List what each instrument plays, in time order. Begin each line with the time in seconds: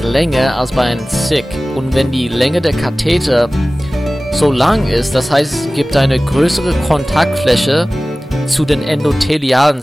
Already playing: upright bass A1, steel-string acoustic guitar E3 G3 C4 E4 A4
0.33 upright bass G1, steel-string acoustic guitar E3 G3 C4 E4 A4 C5
0.71 upright bass B1, steel-string acoustic guitar E3 G3 C4 E4 A4 E5
0.98 steel-string acoustic guitar D5
1.12 upright bass C2, steel-string acoustic guitar E3 G3 C4 E4 A4
1.36 steel-string acoustic guitar C5, muted upright bass stroke
1.51 upright bass D2, steel-string acoustic guitar D3 A3 C4 F#4 A4
1.91 upright bass E2, steel-string acoustic guitar D3 A3 C4 F#4 A4
2.32 upright bass F#2, steel-string acoustic guitar D3 A3 C4 F#4 A4
2.72 upright bass A2, steel-string acoustic guitar D3 A3 C4 F#4 A4
3.11 upright bass D2, steel-string acoustic guitar D3 F#3 A3 C#4 F#4 A4
3.51 upright bass C#2, steel-string acoustic guitar D3 F#3 A3 C#4 F#4 A4
3.79 steel-string acoustic guitar C#5
3.92 upright bass B1, steel-string acoustic guitar D3 F#3 A3 C#4 F#4 A4 D5
4.06 steel-string acoustic guitar E5
4.20 steel-string acoustic guitar D5
4.32 upright bass A1, steel-string acoustic guitar D3 F#3 A3 C#4 F#4 A4 C#5
4.58 steel-string acoustic guitar B4
4.71 upright bass F#1, steel-string acoustic guitar C#3 E3 F#3 A#3 C#4 E4 F#4 A#4
4.97 steel-string acoustic guitar G4
5.11 upright bass B1, steel-string acoustic guitar C#3 E3 F#3 A#3 C#4 E4 F#4 A#4
5.38 steel-string acoustic guitar D#4
5.51 upright bass A#1, steel-string acoustic guitar C#3 E3 F#3 A#3 C#4 E4 F#4 A#4
5.67 steel-string acoustic guitar G4
5.80 steel-string acoustic guitar A#4
5.91 upright bass C#2, steel-string acoustic guitar C#3 E3 F#3 A#3 C#4 E4 F#4 A#4 C#5
6.18 steel-string acoustic guitar B4
6.31 upright bass B1, steel-string acoustic guitar B2 F#3 A3 D4 F#4 A4 B4
6.58 steel-string acoustic guitar B4
6.71 upright bass D2, steel-string acoustic guitar B2 F#3 A3 D4 F#4 B4 C5
6.96 steel-string acoustic guitar C#5, muted upright bass stroke
7.10 upright bass F#2, steel-string acoustic guitar B2 F#3 A3 D4 F#4 B4 D5
7.51 upright bass A2, steel-string acoustic guitar B2 F#3 A3 D4 F#4 B4
7.90 upright bass D3, steel-string acoustic guitar D3 A3 C4 F#4 A4
8.30 upright bass C3, steel-string acoustic guitar D3 A3 C4 F#4 A4
8.70 upright bass A2, steel-string acoustic guitar D3 A3 C4 F#4 A4
9.00 steel-string acoustic guitar B4
9.11 upright bass F#2, steel-string acoustic guitar D3 A3 C4 F#4 A4 C5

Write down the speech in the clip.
länger als bei einem Sick. Und wenn die Länge der Katheter so lang ist, das heißt, es gibt eine größere Kontaktfläche zu den endothelialen